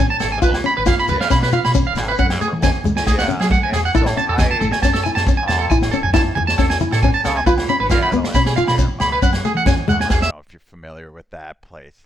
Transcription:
0.00 nylon-string guitar C#4
0.10 clean electric guitar A5
0.20 fingered electric bass G#1, clean electric guitar A4, snare, low agogo, shekere
0.32 clean electric guitar G#5
0.42 fingered electric bass C#2, nylon-string guitar F4, clean electric guitar B4, kick, muted conga, shekere
0.53 snare, low agogo
0.64 nylon-string guitar C#4, clean electric guitar B5
0.77 fingered electric bass G#1, clean electric guitar B4
0.86 nylon-string guitar F4, clean electric guitar F5, kick, snare, high conga, low agogo, shekere
0.98 clean electric guitar B5, snare
1.08 fingered electric bass C#2, clean electric guitar B4, muted nylon-string guitar stroke, muted conga, high conga, shekere
1.21 clean electric guitar F5, snare
1.30 fingered electric bass B2, nylon-string guitar C#4, clean electric guitar B5, kick, snare, low agogo, shekere
1.43 clean electric guitar B4, snare
1.52 nylon-string guitar F4, clean electric guitar F5, shekere
1.64 fingered electric bass B2, clean electric guitar B5, snare, low agogo, shekere
1.74 nylon-string guitar C#4, kick, high conga, shekere
1.87 clean electric guitar F5
1.96 fingered electric bass G#1, muted clean electric guitar stroke, snare, low agogo, shekere
2.08 clean electric guitar B4
2.18 fingered electric bass F#2, nylon-string guitar C#4, clean electric guitar F#5, kick, muted conga, shekere
2.30 snare, low agogo
2.41 nylon-string guitar A3, clean electric guitar G#4, shekere
2.53 fingered electric bass E3
2.63 nylon-string guitar C#4, clean electric guitar G#5, kick, snare, high conga, low conga, low agogo, shekere
2.84 fingered electric bass C#2, nylon-string guitar G#3, muted conga, high conga, shekere
2.96 clean electric guitar G#5, snare, shekere
3.06 fingered electric bass C#2, nylon-string guitar A3, clean electric guitar G#4, kick, snare, muted conga, low agogo, shekere
3.18 clean electric guitar F#5, snare
3.28 nylon-string guitar C#4, muted conga, high conga, shekere
3.39 fingered electric bass F#3, clean electric guitar G#4, snare, low agogo, shekere
3.50 nylon-string guitar A3, clean electric guitar F#5, kick, high conga, shekere
3.63 clean electric guitar G#5
3.72 fingered electric bass E2, clean electric guitar G#4, snare, low agogo, shekere
3.85 clean electric guitar F#5, shekere
3.95 fingered electric bass A1, nylon-string guitar E4, clean electric guitar A4, kick, muted conga, shekere
4.06 snare, low agogo
4.17 nylon-string guitar C#4, clean electric guitar A5, shekere
4.29 fingered electric bass E2, clean electric guitar A4
4.38 clean electric guitar G#5, kick, snare, high conga, low agogo, shekere
4.51 clean electric guitar A5
4.61 fingered electric bass A1, nylon-string guitar A3, clean electric guitar A4, muted conga, high conga, shekere
4.72 clean electric guitar G#5, snare
4.82 fingered electric bass F#2, nylon-string guitar C#4, clean electric guitar A5, kick, snare, muted conga, low agogo, shekere
4.93 clean electric guitar A4, snare
5.04 nylon-string guitar E4, clean electric guitar G#5, muted conga, shekere
5.15 fingered electric bass F#2, clean electric guitar A5, snare, low agogo, shekere
5.26 nylon-string guitar C#4, kick, high conga, shekere
5.37 clean electric guitar G#5
5.48 fingered electric bass E2, clean electric guitar A5, snare, low agogo, shekere
5.59 clean electric guitar A4
5.70 fingered electric bass A1, nylon-string guitar E4, clean electric guitar G#5, kick, muted conga, shekere
5.82 snare, low agogo
5.91 nylon-string guitar C#4, clean electric guitar A4, shekere
6.03 fingered electric bass F#2, clean electric guitar G#5
6.14 nylon-string guitar E4, clean electric guitar A5, kick, snare, high conga, low conga, low agogo, shekere
6.35 fingered electric bass E2, clean electric guitar G#5, muted nylon-string guitar stroke, muted conga, high conga
6.47 clean electric guitar A5, snare
6.57 fingered electric bass E2, nylon-string guitar C#4, clean electric guitar A4, kick, snare, low agogo, shekere
6.70 clean electric guitar G#5, snare
6.80 nylon-string guitar E4, muted conga, high conga, shekere
6.92 fingered electric bass A2, clean electric guitar A4, snare, low agogo, shekere
7.03 nylon-string guitar C#4, clean electric guitar G#5, kick, high conga, shekere
7.14 clean electric guitar A5
7.24 fingered electric bass C2, clean electric guitar A4, snare, low agogo, shekere
7.37 clean electric guitar G#5
7.46 fingered electric bass C#2, nylon-string guitar F4, clean electric guitar B4, kick, shekere
7.58 snare, low agogo
7.68 nylon-string guitar C#4, clean electric guitar B5, shekere
7.80 fingered electric bass G#1, clean electric guitar B4
7.90 nylon-string guitar F4, clean electric guitar F5, kick, snare, high conga, low agogo, shekere
8.02 clean electric guitar B5
8.12 fingered electric bass C#2, nylon-string guitar B3, muted clean electric guitar stroke, muted conga, high conga, shekere
8.24 muted clean electric guitar stroke, snare
8.34 fingered electric bass B2, nylon-string guitar C#4, clean electric guitar B5, kick, snare, muted conga, low agogo, shekere
8.46 clean electric guitar G#4, snare
8.56 nylon-string guitar F4, clean electric guitar F5, muted conga, shekere
8.68 fingered electric bass B2, clean electric guitar B5, snare, low agogo, shekere
8.78 nylon-string guitar C#4, kick, high conga, shekere
9.00 fingered electric bass C#2, clean electric guitar B5, snare, low agogo, shekere
9.12 clean electric guitar B4
9.22 fingered electric bass F#2, nylon-string guitar C#4, clean electric guitar F#5, kick, muted conga, shekere
9.33 snare, low agogo
9.45 nylon-string guitar A3, clean electric guitar G#4, shekere
9.55 fingered electric bass E3, clean electric guitar F#5, shekere
9.66 nylon-string guitar C#4, clean electric guitar G#5, kick, snare, high conga, low conga, low agogo, shekere
9.88 fingered electric bass D#2, nylon-string guitar G#3, clean electric guitar F#5, muted conga, high conga, shekere
10.00 clean electric guitar G#5, snare
10.10 fingered electric bass E2, clean electric guitar G#4, muted nylon-string guitar stroke, kick, snare, low agogo, shekere
10.22 clean electric guitar E5, snare

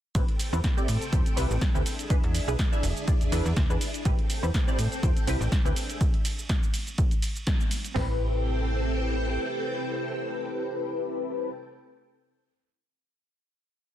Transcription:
0.15 fm bass A1, analog polysynth C4 E4 G4 B4, string machine C4 A4 G5, kick, closed hi-hat, ride, shaker
0.28 closed hi-hat
0.39 open hi-hat, ride, shaker
0.53 fm bass E2, analog polysynth C4 E4 G4 B4, shaker
0.64 kick, snare, closed hi-hat, ride, shaker
0.77 analog polysynth C4 E4 G4 D5, shaker
0.88 fm bass A2, open hi-hat, ride, shaker
1.01 closed hi-hat, shaker
1.12 fm bass E2, analog polysynth C4 E4 G4 C5, kick, closed hi-hat, ride, shaker
1.26 closed hi-hat, shaker
1.36 fm bass C2, analog polysynth C4 E4 G4 B4, open hi-hat, ride, shaker
1.51 fm bass A1, shaker
1.61 kick, snare, closed hi-hat, ride, shaker
1.74 fm bass D2, analog polysynth C4 E4 G4 B4, shaker
1.86 string machine D4 G#4 E5, open hi-hat, ride, shaker
1.99 closed hi-hat, shaker
2.10 fm bass E2, analog polysynth D4 E4 G#4 B4, kick, closed hi-hat, ride, shaker
2.24 fm bass E2, closed hi-hat
2.35 open hi-hat, ride, shaker
2.48 fm bass B1, analog polysynth D4 E4 G#4 B4, shaker
2.59 kick, snare, closed hi-hat, ride, shaker
2.72 analog polysynth D4 E4 G#4 E5, shaker
2.83 fm bass E1, open hi-hat, ride, shaker
2.97 closed hi-hat, shaker
3.07 analog polysynth D4 E4 G#4 D5, kick, closed hi-hat, ride, shaker
3.21 fm bass E2, closed hi-hat, shaker
3.32 fm bass E2, analog polysynth D4 E4 G#4 B4, open hi-hat, ride, shaker
3.45 fm bass E2, shaker
3.57 fm bass D2, kick, snare, closed hi-hat, ride, shaker
3.69 fm bass E2, analog polysynth D4 E4 G#4 B4, shaker
3.81 open hi-hat, ride, shaker
3.94 closed hi-hat, shaker
4.05 fm bass A1, string machine C4 A4 G5, analog polysynth C4 E4 G4 B4, kick, closed hi-hat, ride, shaker
4.19 closed hi-hat
4.30 open hi-hat, ride, shaker
4.43 fm bass E2, analog polysynth C4 E4 G4 B4, shaker
4.54 kick, snare, closed hi-hat, ride, shaker
4.67 analog polysynth C4 E4 G4 D5, shaker
4.79 fm bass A2, open hi-hat, ride, shaker
4.92 closed hi-hat, shaker
5.03 fm bass E2, analog polysynth C4 E4 G4 C5, kick, closed hi-hat, ride, shaker
5.17 closed hi-hat, shaker
5.27 fm bass C2, analog polysynth C4 E4 G4 B4, open hi-hat, ride, shaker
5.41 fm bass A1, shaker
5.52 kick, snare, closed hi-hat, ride, shaker
5.65 fm bass D2, analog polysynth C4 E4 G4 B4, shaker
5.76 string machine D4 G#4 E5, open hi-hat, ride, shaker
5.90 closed hi-hat, shaker
6.01 kick, closed hi-hat, ride, shaker
6.14 closed hi-hat
6.25 open hi-hat, ride, shaker
6.39 shaker
6.49 kick, snare, closed hi-hat, ride, shaker
6.63 shaker
6.74 open hi-hat, ride, shaker
6.87 closed hi-hat, shaker
6.98 kick, closed hi-hat, ride, shaker
7.11 closed hi-hat, shaker
7.22 open hi-hat, ride, shaker
7.36 closed hi-hat, shaker
7.47 kick, snare, closed hi-hat, ride, shaker
7.61 shaker
7.71 open hi-hat, ride, shaker
7.84 closed hi-hat, shaker
7.94 fm bass A1, analog polysynth C4 E4 G4 B4, string machine C4 A4 G5, snare, floor tom, open hi-hat

